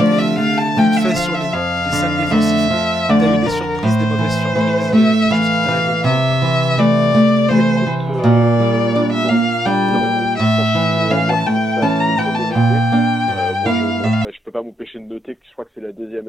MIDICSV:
0, 0, Header, 1, 3, 480
1, 0, Start_track
1, 0, Tempo, 773196
1, 954, Time_signature, 3, 2, 24, 8
1, 1915, Tempo, 744417
1, 3355, Tempo, 722022
1, 8155, Tempo, 753769
1, 9244, End_track
2, 0, Start_track
2, 0, Title_t, "Violin"
2, 0, Program_c, 0, 40
2, 0, Note_on_c, 0, 74, 68
2, 115, Note_on_c, 0, 76, 61
2, 124, Note_off_c, 0, 74, 0
2, 233, Note_off_c, 0, 76, 0
2, 237, Note_on_c, 0, 77, 65
2, 358, Note_on_c, 0, 81, 64
2, 367, Note_off_c, 0, 77, 0
2, 485, Note_on_c, 0, 79, 72
2, 494, Note_off_c, 0, 81, 0
2, 601, Note_on_c, 0, 76, 65
2, 610, Note_off_c, 0, 79, 0
2, 722, Note_on_c, 0, 77, 58
2, 731, Note_off_c, 0, 76, 0
2, 835, Note_on_c, 0, 76, 61
2, 844, Note_off_c, 0, 77, 0
2, 948, Note_on_c, 0, 77, 69
2, 957, Note_off_c, 0, 76, 0
2, 1437, Note_on_c, 0, 76, 70
2, 1446, Note_off_c, 0, 77, 0
2, 1920, Note_on_c, 0, 74, 68
2, 1930, Note_off_c, 0, 76, 0
2, 2159, Note_on_c, 0, 70, 58
2, 2169, Note_off_c, 0, 74, 0
2, 2398, Note_on_c, 0, 72, 59
2, 2408, Note_off_c, 0, 70, 0
2, 3113, Note_off_c, 0, 72, 0
2, 3116, Note_on_c, 0, 76, 65
2, 3356, Note_on_c, 0, 77, 78
2, 3366, Note_off_c, 0, 76, 0
2, 3843, Note_off_c, 0, 77, 0
2, 3847, Note_on_c, 0, 76, 74
2, 4335, Note_on_c, 0, 74, 73
2, 4345, Note_off_c, 0, 76, 0
2, 4798, Note_on_c, 0, 72, 68
2, 4808, Note_off_c, 0, 74, 0
2, 5038, Note_off_c, 0, 72, 0
2, 5279, Note_on_c, 0, 74, 66
2, 5854, Note_off_c, 0, 74, 0
2, 5883, Note_on_c, 0, 76, 72
2, 5994, Note_on_c, 0, 77, 67
2, 6004, Note_off_c, 0, 76, 0
2, 6237, Note_on_c, 0, 79, 67
2, 6247, Note_off_c, 0, 77, 0
2, 6713, Note_off_c, 0, 79, 0
2, 6717, Note_on_c, 0, 76, 71
2, 7203, Note_on_c, 0, 77, 66
2, 7213, Note_off_c, 0, 76, 0
2, 7327, Note_on_c, 0, 81, 69
2, 7336, Note_off_c, 0, 77, 0
2, 7439, Note_on_c, 0, 79, 64
2, 7449, Note_off_c, 0, 81, 0
2, 7680, Note_on_c, 0, 81, 60
2, 7690, Note_off_c, 0, 79, 0
2, 7796, Note_on_c, 0, 82, 66
2, 7806, Note_off_c, 0, 81, 0
2, 7920, Note_on_c, 0, 79, 57
2, 7930, Note_off_c, 0, 82, 0
2, 8028, Note_on_c, 0, 81, 60
2, 8038, Note_off_c, 0, 79, 0
2, 8154, Note_off_c, 0, 81, 0
2, 8158, Note_on_c, 0, 79, 72
2, 8868, Note_on_c, 0, 77, 52
2, 8878, Note_off_c, 0, 79, 0
2, 9109, Note_on_c, 0, 76, 44
2, 9119, Note_off_c, 0, 77, 0
2, 9169, Note_on_c, 0, 77, 45
2, 9179, Note_off_c, 0, 76, 0
2, 9223, Note_on_c, 0, 76, 44
2, 9232, Note_off_c, 0, 77, 0
2, 9244, Note_off_c, 0, 76, 0
2, 9244, End_track
3, 0, Start_track
3, 0, Title_t, "Nylon-string guitar"
3, 0, Program_c, 1, 24
3, 0, Note_on_c, 1, 50, 51
3, 0, Note_on_c, 1, 53, 36
3, 0, Note_on_c, 1, 57, 45
3, 213, Note_off_c, 1, 53, 0
3, 213, Note_off_c, 1, 57, 0
3, 236, Note_on_c, 1, 57, 43
3, 469, Note_off_c, 1, 57, 0
3, 474, Note_on_c, 1, 53, 36
3, 478, Note_on_c, 1, 57, 43
3, 690, Note_off_c, 1, 53, 0
3, 691, Note_off_c, 1, 57, 0
3, 707, Note_on_c, 1, 53, 40
3, 930, Note_off_c, 1, 50, 0
3, 951, Note_off_c, 1, 53, 0
3, 953, Note_on_c, 1, 41, 51
3, 1193, Note_on_c, 1, 50, 38
3, 1426, Note_off_c, 1, 50, 0
3, 1433, Note_on_c, 1, 50, 39
3, 1436, Note_on_c, 1, 57, 42
3, 1651, Note_off_c, 1, 50, 0
3, 1652, Note_off_c, 1, 57, 0
3, 1678, Note_on_c, 1, 53, 43
3, 1917, Note_on_c, 1, 50, 40
3, 1920, Note_on_c, 1, 57, 43
3, 2062, Note_off_c, 1, 53, 0
3, 2134, Note_off_c, 1, 50, 0
3, 2135, Note_off_c, 1, 57, 0
3, 2154, Note_on_c, 1, 50, 42
3, 2366, Note_off_c, 1, 41, 0
3, 2391, Note_off_c, 1, 50, 0
3, 2394, Note_on_c, 1, 45, 53
3, 2625, Note_on_c, 1, 52, 38
3, 2856, Note_off_c, 1, 52, 0
3, 2861, Note_on_c, 1, 52, 41
3, 2865, Note_on_c, 1, 57, 45
3, 3084, Note_off_c, 1, 52, 0
3, 3084, Note_off_c, 1, 57, 0
3, 3105, Note_on_c, 1, 57, 44
3, 3342, Note_off_c, 1, 57, 0
3, 3347, Note_on_c, 1, 52, 42
3, 3350, Note_on_c, 1, 57, 43
3, 3571, Note_off_c, 1, 52, 0
3, 3573, Note_off_c, 1, 57, 0
3, 3597, Note_on_c, 1, 52, 44
3, 3817, Note_off_c, 1, 45, 0
3, 3836, Note_on_c, 1, 48, 57
3, 3841, Note_off_c, 1, 52, 0
3, 4086, Note_on_c, 1, 52, 43
3, 4319, Note_off_c, 1, 52, 0
3, 4327, Note_on_c, 1, 52, 45
3, 4330, Note_on_c, 1, 57, 46
3, 4543, Note_off_c, 1, 52, 0
3, 4544, Note_off_c, 1, 57, 0
3, 4570, Note_on_c, 1, 57, 48
3, 4802, Note_off_c, 1, 57, 0
3, 4809, Note_on_c, 1, 52, 39
3, 4811, Note_on_c, 1, 57, 49
3, 5020, Note_off_c, 1, 52, 0
3, 5021, Note_off_c, 1, 57, 0
3, 5048, Note_on_c, 1, 52, 42
3, 5253, Note_off_c, 1, 48, 0
3, 5287, Note_off_c, 1, 52, 0
3, 5295, Note_on_c, 1, 46, 60
3, 5536, Note_on_c, 1, 55, 41
3, 5764, Note_off_c, 1, 55, 0
3, 5771, Note_on_c, 1, 55, 45
3, 5775, Note_on_c, 1, 62, 48
3, 5980, Note_off_c, 1, 55, 0
3, 5981, Note_off_c, 1, 62, 0
3, 6004, Note_on_c, 1, 58, 47
3, 6240, Note_on_c, 1, 55, 42
3, 6243, Note_on_c, 1, 62, 46
3, 6379, Note_off_c, 1, 58, 0
3, 6453, Note_off_c, 1, 55, 0
3, 6453, Note_off_c, 1, 62, 0
3, 6487, Note_on_c, 1, 55, 41
3, 6693, Note_off_c, 1, 46, 0
3, 6721, Note_off_c, 1, 55, 0
3, 6729, Note_on_c, 1, 45, 55
3, 6965, Note_on_c, 1, 52, 38
3, 7192, Note_off_c, 1, 52, 0
3, 7199, Note_on_c, 1, 52, 40
3, 7203, Note_on_c, 1, 61, 45
3, 7413, Note_off_c, 1, 52, 0
3, 7415, Note_off_c, 1, 61, 0
3, 7443, Note_on_c, 1, 57, 40
3, 7677, Note_on_c, 1, 52, 40
3, 7681, Note_on_c, 1, 61, 40
3, 7821, Note_off_c, 1, 57, 0
3, 7891, Note_off_c, 1, 52, 0
3, 7893, Note_off_c, 1, 61, 0
3, 7919, Note_on_c, 1, 52, 38
3, 8138, Note_off_c, 1, 45, 0
3, 8160, Note_off_c, 1, 52, 0
3, 8163, Note_on_c, 1, 46, 46
3, 8398, Note_on_c, 1, 58, 32
3, 8402, Note_on_c, 1, 62, 34
3, 8607, Note_off_c, 1, 58, 0
3, 8608, Note_off_c, 1, 62, 0
3, 8616, Note_off_c, 1, 46, 0
3, 8626, Note_on_c, 1, 43, 44
3, 8863, Note_on_c, 1, 58, 31
3, 8868, Note_on_c, 1, 64, 34
3, 9085, Note_off_c, 1, 58, 0
3, 9088, Note_off_c, 1, 64, 0
3, 9097, Note_off_c, 1, 43, 0
3, 9108, Note_on_c, 1, 45, 40
3, 9244, Note_off_c, 1, 45, 0
3, 9244, End_track
0, 0, End_of_file